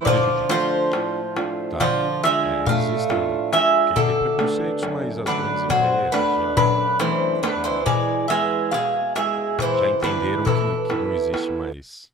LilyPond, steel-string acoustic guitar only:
\new Staff \with { instrumentName = "Steel-string acoustic guitar" } { \time 9/8 \key d \dorian \tempo 4. = 46 d8 <a d' f'>8 a,8 <a d' f'>8 d8 <f d' f'>8 a,8 <f d' f'>8 <d' f'>8 | b,8 <a b d'>8 fis,8 <fis a d'>8 b,8 <a b d'>8 fis,8 <b, a d'>8 <a b d'>8 | e8 <b gis'>8 b,8 <gis e' gis'>8 e8 <b e' b'>8 b,8 <b e' b'>8 <b e'>8 | }